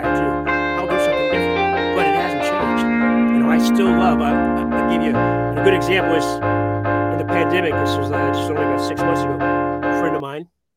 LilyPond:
<<
  \new Staff \with { instrumentName = "Overdriven electric guitar" } { \time 12/8 \key bes \mixolydian \tempo 4. = 47 r8 c''8 d''16 c''16 bes'16 g'16 bes'16 g'16 f'16 d'16 bes2. | r1. | }
  \new Staff \with { instrumentName = "Grand piano" } { \time 12/8 \key bes \mixolydian <d' f' aes' c''>8 <d' f' aes' c''>8 <d' f' aes' c''>8 <d' f' aes' c''>8 <d' f' aes' c''>8 <d' f' aes' c''>8 <d' f' aes' c''>8 <d' f' aes' c''>8 <d' f' aes' c''>8 <d' f' aes' bes'>8 <d' f' aes' c''>8 <d' f' aes' c''>8 | <d' f' aes' c''>8 <d' f' aes' c''>8 <d' f' aes' c''>8 <d' f' aes' c''>8 <d' f' aes' c''>8 <d' f' aes' c''>8 <d' f' aes' c''>8 <d' f' aes' c''>8 <d' f' aes' c''>8 <d' f' aes' c''>8 <d' f' aes' c''>8 <d' f' aes' c''>8 | }
  \new Staff \with { instrumentName = "Fingered electric bass" } { \clef bass \time 12/8 \key bes \mixolydian d,4. f,4. ees,4. d,4. | bes,,4. aes,,4. g,,4. f,,4. | }
>>